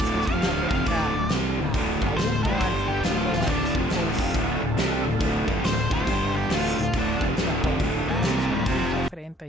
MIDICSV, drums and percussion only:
0, 0, Header, 1, 2, 480
1, 0, Start_track
1, 0, Key_signature, -1, "minor"
1, 0, Tempo, 432900
1, 2, Time_signature, 4, 2, 24, 8
1, 10069, End_track
2, 0, Start_track
2, 0, Title_t, "Drums"
2, 0, Note_on_c, 9, 36, 107
2, 0, Note_on_c, 9, 46, 48
2, 109, Note_off_c, 9, 46, 0
2, 110, Note_off_c, 9, 36, 0
2, 304, Note_on_c, 9, 36, 95
2, 415, Note_off_c, 9, 36, 0
2, 467, Note_on_c, 9, 46, 47
2, 479, Note_on_c, 9, 38, 101
2, 578, Note_off_c, 9, 46, 0
2, 590, Note_off_c, 9, 38, 0
2, 784, Note_on_c, 9, 36, 103
2, 895, Note_off_c, 9, 36, 0
2, 956, Note_on_c, 9, 46, 53
2, 961, Note_on_c, 9, 36, 98
2, 1067, Note_off_c, 9, 46, 0
2, 1072, Note_off_c, 9, 36, 0
2, 1435, Note_on_c, 9, 46, 49
2, 1447, Note_on_c, 9, 38, 98
2, 1546, Note_off_c, 9, 46, 0
2, 1558, Note_off_c, 9, 38, 0
2, 1930, Note_on_c, 9, 36, 103
2, 1938, Note_on_c, 9, 46, 51
2, 2041, Note_off_c, 9, 36, 0
2, 2049, Note_off_c, 9, 46, 0
2, 2237, Note_on_c, 9, 36, 93
2, 2348, Note_off_c, 9, 36, 0
2, 2423, Note_on_c, 9, 46, 49
2, 2435, Note_on_c, 9, 38, 102
2, 2534, Note_off_c, 9, 46, 0
2, 2546, Note_off_c, 9, 38, 0
2, 2581, Note_on_c, 9, 38, 29
2, 2692, Note_off_c, 9, 38, 0
2, 2716, Note_on_c, 9, 36, 104
2, 2827, Note_off_c, 9, 36, 0
2, 2890, Note_on_c, 9, 46, 45
2, 2891, Note_on_c, 9, 36, 100
2, 3001, Note_off_c, 9, 46, 0
2, 3002, Note_off_c, 9, 36, 0
2, 3366, Note_on_c, 9, 46, 48
2, 3378, Note_on_c, 9, 38, 101
2, 3477, Note_off_c, 9, 46, 0
2, 3489, Note_off_c, 9, 38, 0
2, 3692, Note_on_c, 9, 38, 53
2, 3786, Note_off_c, 9, 38, 0
2, 3786, Note_on_c, 9, 38, 72
2, 3849, Note_on_c, 9, 46, 46
2, 3855, Note_on_c, 9, 36, 97
2, 3897, Note_off_c, 9, 38, 0
2, 3960, Note_off_c, 9, 46, 0
2, 3966, Note_off_c, 9, 36, 0
2, 4157, Note_on_c, 9, 36, 92
2, 4268, Note_off_c, 9, 36, 0
2, 4326, Note_on_c, 9, 46, 46
2, 4339, Note_on_c, 9, 38, 103
2, 4437, Note_off_c, 9, 46, 0
2, 4449, Note_off_c, 9, 38, 0
2, 4641, Note_on_c, 9, 36, 102
2, 4752, Note_off_c, 9, 36, 0
2, 4817, Note_on_c, 9, 36, 98
2, 4817, Note_on_c, 9, 46, 50
2, 4928, Note_off_c, 9, 36, 0
2, 4928, Note_off_c, 9, 46, 0
2, 5296, Note_on_c, 9, 46, 49
2, 5308, Note_on_c, 9, 38, 104
2, 5406, Note_off_c, 9, 46, 0
2, 5419, Note_off_c, 9, 38, 0
2, 5772, Note_on_c, 9, 46, 48
2, 5773, Note_on_c, 9, 36, 108
2, 5883, Note_off_c, 9, 46, 0
2, 5884, Note_off_c, 9, 36, 0
2, 6075, Note_on_c, 9, 36, 93
2, 6186, Note_off_c, 9, 36, 0
2, 6256, Note_on_c, 9, 46, 51
2, 6268, Note_on_c, 9, 38, 100
2, 6367, Note_off_c, 9, 46, 0
2, 6379, Note_off_c, 9, 38, 0
2, 6411, Note_on_c, 9, 38, 29
2, 6522, Note_off_c, 9, 38, 0
2, 6555, Note_on_c, 9, 36, 108
2, 6666, Note_off_c, 9, 36, 0
2, 6733, Note_on_c, 9, 36, 103
2, 6742, Note_on_c, 9, 46, 52
2, 6844, Note_off_c, 9, 36, 0
2, 6853, Note_off_c, 9, 46, 0
2, 7209, Note_on_c, 9, 46, 49
2, 7221, Note_on_c, 9, 38, 108
2, 7320, Note_off_c, 9, 46, 0
2, 7332, Note_off_c, 9, 38, 0
2, 7691, Note_on_c, 9, 36, 97
2, 7691, Note_on_c, 9, 46, 47
2, 7801, Note_off_c, 9, 36, 0
2, 7802, Note_off_c, 9, 46, 0
2, 7995, Note_on_c, 9, 36, 92
2, 8105, Note_off_c, 9, 36, 0
2, 8171, Note_on_c, 9, 46, 48
2, 8183, Note_on_c, 9, 38, 105
2, 8282, Note_off_c, 9, 46, 0
2, 8294, Note_off_c, 9, 38, 0
2, 8470, Note_on_c, 9, 36, 97
2, 8581, Note_off_c, 9, 36, 0
2, 8644, Note_on_c, 9, 46, 47
2, 8648, Note_on_c, 9, 36, 104
2, 8755, Note_off_c, 9, 46, 0
2, 8758, Note_off_c, 9, 36, 0
2, 9123, Note_on_c, 9, 46, 49
2, 9136, Note_on_c, 9, 38, 108
2, 9234, Note_off_c, 9, 46, 0
2, 9247, Note_off_c, 9, 38, 0
2, 9601, Note_on_c, 9, 46, 48
2, 9605, Note_on_c, 9, 36, 99
2, 9712, Note_off_c, 9, 46, 0
2, 9716, Note_off_c, 9, 36, 0
2, 10069, End_track
0, 0, End_of_file